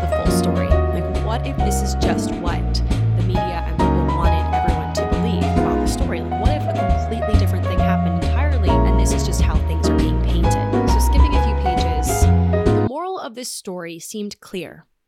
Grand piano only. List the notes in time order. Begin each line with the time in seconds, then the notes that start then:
Already playing: C#5
0.12 D#5
0.25 F#3 A#3 C#4 F4
0.57 C#5
0.71 F#4 D#5
1.60 A#4 F#5
2.02 A3 A#3 D4 E4
3.35 D#5 G#5
3.79 F#3 A#3 C#4 D#4 A#5
4.08 B5
4.25 D#5 G#5
4.53 F#5
4.97 G#4 D#5
5.43 F5
5.56 G#3 B3 D#4 F4
6.32 F#5
6.67 E5
6.78 C#5 F5
7.22 D#5
7.65 C#5
7.79 C#5 F5
8.66 G#3 A#3 C#4 E4 C#5 A#5
9.83 G3 A#3 C#4 D#4
10.44 B4 G#5
10.73 A#3 B3 C#4 F#4
10.89 A#5
11.20 B5
11.35 B4 G#5
11.66 F#5
12.09 G#4 F5
12.53 G#4 D#5
12.66 G#3 B3 D#4 F4